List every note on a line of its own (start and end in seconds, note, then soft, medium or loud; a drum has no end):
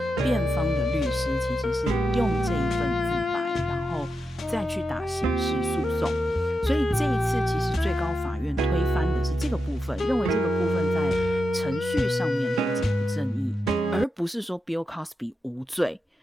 0.00 0.13 F2 medium
0.00 1.85 F3 soft
0.00 0.16 A#3 soft
0.00 0.18 D#4 soft
0.00 0.19 G#4 soft
0.00 0.22 C5 medium
0.17 1.82 C2 medium
0.17 1.86 A#3 soft
0.17 1.87 D#4 soft
0.17 1.88 G#4 soft
0.17 1.08 D5 medium
0.17 brush sweep soft
0.17 snare soft
1.02 snare soft
1.02 hi-hat pedal soft
1.06 1.62 C5 medium
1.64 1.92 A#4 medium
1.86 3.24 A#1 medium
1.86 5.22 G#3 soft
1.86 5.24 B3 soft
1.86 brush sweep soft
1.86 snare soft
1.91 2.49 G4 medium
2.48 4.24 F4 medium
2.70 snare soft
2.70 hi-hat pedal medium
3.29 muted upright bass stroke soft
3.55 5.18 F1 medium
3.55 brush sweep soft
3.55 snare soft
4.38 5.01 D#4 medium
4.38 snare soft
4.38 hi-hat pedal medium
5.00 5.85 G4 medium
5.22 6.30 D#2 medium
5.22 8.58 C4 soft
5.22 8.58 F4 soft
5.22 brush sweep soft
5.84 6.68 A#4 medium
6.05 snare soft
6.05 hi-hat pedal soft
6.35 6.60 F2 soft
6.62 6.88 D2 medium
6.62 6.95 G#4 medium
6.89 7.70 A#1 medium
6.89 7.75 G4 medium
6.89 brush sweep soft
7.74 8.54 D2 medium
7.74 8.38 F4 medium
7.74 snare soft
7.74 hi-hat pedal soft
8.57 10.22 C#2 medium
8.57 10.27 B3 soft
8.57 10.27 E4 soft
8.57 9.39 F#4 medium
8.57 10.27 G#4 medium
8.57 brush sweep soft
8.57 snare soft
9.41 snare soft
9.41 hi-hat pedal medium
9.98 10.30 G#4 medium
9.98 snare soft
10.26 11.94 F#2 medium
10.26 11.97 F#3 soft
10.26 11.99 E4 soft
10.26 11.71 A#4 medium
10.26 brush sweep soft
10.30 11.99 G#4 medium
11.11 kick medium
11.11 snare soft
11.11 hi-hat pedal soft
11.11 crash medium
11.72 13.37 B4 medium
11.97 12.80 B2 medium
11.97 brush sweep soft
11.97 snare soft
12.58 12.81 G#3 medium
12.58 12.81 C#4 medium
12.58 12.82 D#4 medium
12.82 13.65 G#2 medium
12.82 snare medium
12.82 hi-hat pedal medium
13.67 14.04 F2 medium
13.67 14.04 G#3 medium
13.67 14.04 C#4 medium
13.67 14.04 D#4 soft
13.67 14.04 G#4 loud
13.67 brush sweep soft
13.67 snare soft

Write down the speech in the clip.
辩方的律师其实是用这一份自白，然后再去打刑事诉讼。所以这一次，其实最高法院推翻的是这个部分，认为这个部分在程序上面逻辑不正义，而不是说 Bill Cosby 无罪。